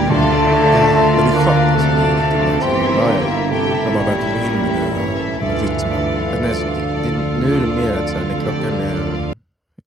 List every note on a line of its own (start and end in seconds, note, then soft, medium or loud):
0.00 0.12 G3 loud
0.00 0.11 E4 medium
0.00 0.11 D5 medium
0.00 0.12 G5 medium
0.09 2.63 D2 medium
0.09 2.57 D2 medium
0.09 1.32 D3 medium
0.09 1.29 D3 medium
0.09 1.33 A3 loud
0.09 1.35 A3 loud
0.09 0.29 D4 medium
0.09 0.53 F4 medium
0.09 0.29 A4 medium
0.09 0.30 F5 medium
0.09 1.32 A5 loud
0.31 0.51 F4 medium
0.31 0.52 F4 medium
0.31 0.51 D5 medium
0.52 0.72 D4 medium
0.52 0.82 E4 medium
0.52 0.73 A4 medium
0.52 0.72 F5 medium
0.73 0.92 F4 medium
0.73 0.93 F4 medium
0.73 0.92 D5 medium
0.92 1.11 D4 medium
0.92 1.36 F4 medium
0.92 1.12 A4 medium
0.92 1.12 F5 medium
1.14 1.33 F4 medium
1.14 1.34 F4 medium
1.14 1.34 D5 medium
1.33 1.74 D3 medium
1.33 1.75 A#3 medium
1.33 1.76 A#3 loud
1.33 2.34 D4 medium
1.33 1.55 D4 medium
1.33 1.54 A4 medium
1.33 1.54 F5 medium
1.33 1.77 A#5 medium
1.55 1.75 F4 medium
1.55 1.75 D5 medium
1.75 2.61 C3 medium
1.75 2.61 A3 medium
1.75 2.62 A3 medium
1.75 1.95 D4 medium
1.75 1.95 A4 medium
1.75 1.96 F5 medium
1.75 2.64 A5 medium
1.96 2.18 F4 medium
1.96 2.19 D5 medium
2.17 2.39 D4 medium
2.17 2.39 A4 medium
2.17 2.40 F5 medium
2.39 2.61 F4 medium
2.39 2.61 D5 medium
2.59 3.96 G1 medium
2.59 3.97 G1 medium
2.59 3.05 E3 medium
2.59 3.08 C4 loud
2.59 3.04 C4 medium
2.59 5.43 E4 medium
2.59 2.80 G4 medium
2.59 2.81 G4 medium
2.59 2.81 G5 medium
2.59 3.09 C6 medium
2.82 3.04 E4 medium
2.82 3.06 A#4 medium
2.82 3.05 E5 medium
3.04 3.50 D3 medium
3.04 3.50 A#3 medium
3.04 3.51 A#3 medium
3.04 3.27 G4 medium
3.04 3.28 G5 medium
3.04 3.53 A#5 medium
3.26 3.49 E4 medium
3.26 3.50 A#4 soft
3.26 3.50 E5 soft
3.48 3.96 C3 medium
3.48 3.96 A3 medium
3.48 3.99 A3 medium
3.48 3.70 G4 medium
3.48 3.72 G4 medium
3.48 3.71 G5 medium
3.48 4.01 A5 medium
3.72 3.96 E4 soft
3.72 3.96 A#4 soft
3.72 3.96 E5 medium
3.96 5.39 A1 medium
3.96 4.91 A#2 medium
3.96 4.91 G3 medium
3.96 4.93 G3 medium
3.96 4.18 A#3 medium
3.96 4.18 A#4 soft
3.96 4.18 C#5 medium
3.96 4.95 G5 medium
4.20 4.43 C#4 soft
4.20 4.44 A4 soft
4.20 4.44 E5 soft
4.43 4.67 A#3 soft
4.43 4.68 A#4 soft
4.43 4.67 C#5 soft
4.68 4.92 C#4 soft
4.68 4.92 A4 soft
4.68 4.92 E5 soft
4.91 5.39 G2 medium
4.91 5.40 E3 medium
4.91 5.14 A#3 soft
4.91 5.15 A#4 soft
4.91 5.15 C#5 soft
4.91 5.42 E5 medium
5.16 5.41 C#4 soft
5.16 5.41 A4 soft
5.16 5.41 E5 soft
5.41 9.33 D2 medium
5.41 9.33 D2 soft
5.41 6.88 G2 medium
5.41 6.87 D3 medium
5.41 6.56 E3 medium
5.41 6.88 E3 medium
5.41 5.64 F4 soft
5.41 9.33 A4 medium
5.41 5.65 A4 soft
5.41 5.64 D5 soft
5.41 6.57 E5 medium
5.66 5.91 D4 soft
5.66 5.91 F4 soft
5.66 5.91 F5 soft
5.91 6.16 F4 soft
5.91 6.16 A4 soft
5.91 6.16 D5 soft
6.15 6.40 D4 soft
6.15 6.41 F4 soft
6.15 6.41 F5 soft
6.40 6.64 F4 soft
6.40 6.64 A4 soft
6.40 6.65 D5 soft
6.65 6.91 D4 soft
6.65 6.92 F4 soft
6.65 6.92 F5 soft
6.90 9.33 F2 soft
6.90 9.33 D3 medium
6.90 9.33 D3 soft
6.90 8.36 F4 medium
6.90 7.17 A4 soft
6.90 9.33 D5 soft
6.90 7.18 D5 soft
7.17 7.42 F4 soft
7.17 7.43 F5 soft
7.42 7.65 A4 soft
7.42 7.67 D5 soft
7.67 7.91 F4 soft
7.67 7.93 F5 soft
7.92 8.16 A4 soft
7.92 8.18 D5 soft
8.16 8.41 F4 soft
8.16 8.42 F5 soft
8.40 8.89 G4 medium
8.40 8.64 A4 soft
8.40 8.64 D5 soft
8.67 8.91 F4 soft
8.67 8.91 F5 soft
8.90 9.33 F4 soft
8.90 9.15 A4 soft
8.90 9.14 D5 soft
9.15 9.33 F4 soft
9.15 9.33 F5 soft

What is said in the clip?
morgonen. Och... Men det är skönt, alltså. det är riktigt nice, eller hur? Ja, ja, ja. När man väl kommer in i det rytmen. Alltså, nej, så det, det, nu är det mer att så här, när klockan är